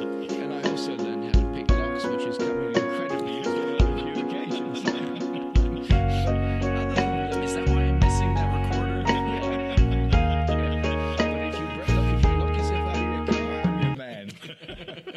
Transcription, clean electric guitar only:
5.89 F#2 C#3 F#3 A#3 C#4 F#4
6.06 F#3 A#3 C#4 F#4
6.42 F#3 A#3 C#4 F#4
6.60 F#3 A#3 C#4 F#4
6.95 F#2 C#3 F#3 A#3 C#4 F#4
7.12 F#3 A#3 C#4 F#4
7.47 F#3 A#3 C#4 F#4
7.65 F#3 A#3 C#4 F#4
8.01 F#2 C#3 F#3 A#3 C#4 F#4
8.18 F#3 A#3 C#4 F#4
8.54 F#3 A#3 C#4 F#4
8.71 F#3 A#3 C#4 F#4
9.06 F#2 C#3 F#3 A#3 C#4 F#4
9.24 F#3 A#3 C#4 F#4
9.59 F#3 A#3 C#4 F#4
9.76 F#3 A#3 C#4 F#4
10.11 D#3 A#3 D#4 G#4
10.29 A#3 D#4 G#4
10.64 A#3 D#4 G#4
10.82 D#3 A#3 D#4 G#4
11.17 D#3 A#3 D#4 G#4
11.35 A#3 D#4 G#4
11.70 A#3 D#4 G#4
11.87 D#3 A#3 D#4 G#4
12.23 D#3 A#3 D#4 G#4
12.40 A#3 D#4 G#4
12.75 A#3 D#4 G#4
12.93 D#3 A#3 D#4 G#4
13.28 D#3 A#3 D#4 G#4
13.46 A#3 D#4 G#4
13.81 A#3 D#4 G#4

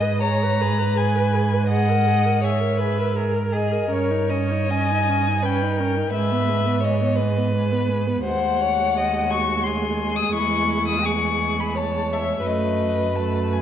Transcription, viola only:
0.02 B4
0.22 G#4
0.43 B4
0.62 G#4
0.79 B4
0.98 G#4
1.16 B4
1.34 G#4
1.53 B4
1.71 G#4
1.89 A#4
2.07 G#4
2.25 A#4
2.43 G#4
2.60 A#4
2.80 G#4
2.98 A#4
3.17 G#4
3.34 A#4
3.52 G#4
3.72 A#4
3.90 C#4
4.11 D#4
4.31 C#4
4.51 D#4
4.72 C#4
4.91 D#4
5.09 C#4
5.28 D#4
5.45 C#4
5.62 D#4
5.80 C#4
5.97 D#4
6.14 G#3
6.31 B3
6.49 G#3
6.66 B3
6.84 G#3
7.01 B3
7.19 G#3
7.37 B3
7.55 G#3
7.72 B3
7.89 G#3
8.07 B3
8.24 G#3
12.46 A3
13.17 A3

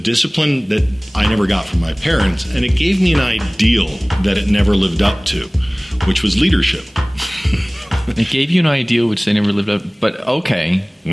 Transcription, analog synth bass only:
0.78 B1
1.15 B1
1.50 B1
1.87 F#1
2.11 B1
2.45 B1
2.69 B1
3.06 B1
3.40 B1
3.77 F#1
4.01 B1
4.35 B1
4.59 B1
4.96 B1
5.30 B1
5.67 F#1
5.91 B1
6.25 B1

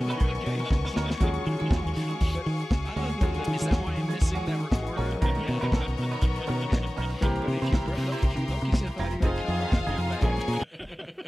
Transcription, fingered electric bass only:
Already playing: B2
0.21 B1
0.46 B2
0.71 C#2
0.97 D2
1.21 D#2
1.47 D#3
1.61 D#3
1.71 D#2
1.86 D#2
1.97 D#3
2.21 D#2
2.46 D#3
2.71 C#2
2.96 D2
3.21 D#2
3.47 D#3
3.62 D#3
3.71 D#2
3.87 D#2
3.97 D#3
4.22 D#2
4.47 D#3
4.72 A1
4.98 A#1
5.22 B1
5.48 B2
5.63 B2
5.72 B1
5.88 B1
5.99 B2
6.22 B1
6.49 B2
6.72 A#1
6.98 B1
7.23 C2
7.48 C3
7.62 C3
7.73 C2
7.87 C2
7.98 C3
8.23 C2
8.37 C3
8.48 C2
8.62 C3
8.73 C2
8.99 E1
9.23 F1
9.48 F2
9.72 F1
9.87 F1
9.98 F2
10.22 A#1
10.48 A#2

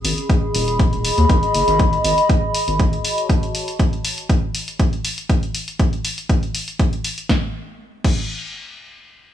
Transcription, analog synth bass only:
0.04 G#1
0.55 D#1
1.18 D#2
1.30 G#1
1.55 F#1
1.68 G#1
2.04 G#1
2.68 G#1

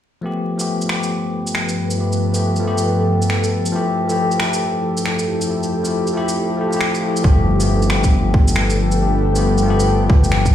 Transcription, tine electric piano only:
0.21 F3 A3 B3
0.26 G4
0.57 F3 A3 B3 G4
0.85 F3 A3
0.91 B3 G4
1.96 F3 A3 B3
2.00 G4
2.32 F3 A3 B3 G4
2.60 F3 A3
2.65 B3 G4
3.72 F3 A3 E4 G4
4.07 F3 A3 E4
4.12 G4
4.35 F3 A3
4.41 E4 G4
5.47 F3 A3 E4
5.51 G4
5.84 F3 A3 E4
5.88 G4
6.13 F3 A3 E4 G4
6.57 F3 A3 E4
6.61 G4
6.68 F3 A3
6.74 E4 G4
7.22 F3 A3 B3 G4
7.59 F3 A3 B3 G4
7.86 F3 A3
7.92 B3 G4
8.98 F3 A3 B3 G4
9.34 F3 A3 B3 G4
9.62 F3 A3
9.68 B3 G4

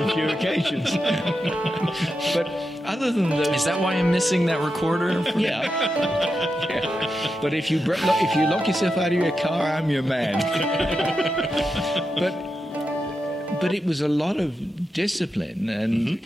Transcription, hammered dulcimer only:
Already playing: A2
0.02 E3
0.33 A3
0.90 D3
2.09 D3
3.29 D3
5.67 E3
6.84 A2
8.01 A2
9.17 D3
10.32 E3
11.50 D3
11.81 A3
12.12 D4
12.71 D3

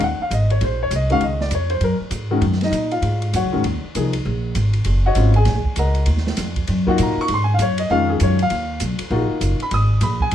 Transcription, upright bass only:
0.02 D#2
0.20 muted upright bass stroke
0.31 G#1
0.61 A#1
0.91 C2
1.21 C#2
1.51 F2
1.81 F#2
2.00 muted upright bass stroke
2.11 G#2
2.41 F#2
2.72 A#2
3.02 G#2
3.34 F#2
3.44 C#2
3.54 G#1
3.64 D#2
3.84 muted upright bass stroke
3.95 C2
4.25 A#1
4.55 G#1
4.85 F#1
5.16 G#1
5.46 A#1
5.65 muted upright bass stroke
5.77 C#2
6.07 D#2
6.38 F2
6.68 F#2
6.99 A#2
7.17 muted upright bass stroke
7.29 G#2
7.58 F#2
7.90 F2
8.21 F#2
8.51 D#2
8.81 B1
9.00 muted upright bass stroke
9.11 A#1
9.31 muted upright bass stroke
9.41 F#1
9.60 muted upright bass stroke
9.71 G#1
10.01 A#1

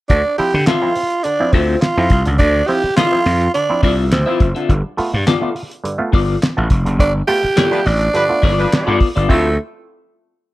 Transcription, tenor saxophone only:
0.09 D4
0.38 G4
0.66 F4
1.24 D4
1.52 C4
1.81 F4
2.39 D4
2.67 G4
2.96 F4
3.54 D4
3.83 D4
4.12 C4
7.00 D4
7.27 G4
7.86 D4
9.30 A3

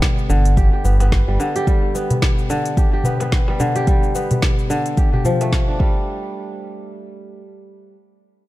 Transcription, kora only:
Already playing: D3 G3 B3 G4
0.30 D3
0.57 G4
0.73 G4
0.85 B3
1.01 B3
1.28 G3
1.40 D3
1.56 G4
1.67 G3
1.95 B3
2.50 D3
2.77 G4
2.93 G4
3.05 B3
3.21 B3
3.48 G3
3.60 D3
3.76 G4
3.88 G3
4.15 B3
4.70 D3
4.98 G4
5.13 G4
5.25 F3
5.41 A3
5.69 D4
5.80 G3

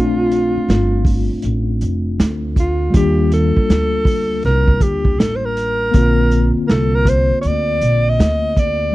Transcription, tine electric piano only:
Already playing: A3 C4 D4 F4
2.90 G3 A#3 D4
2.96 F4
5.91 A#3 C4
5.96 D3 F4

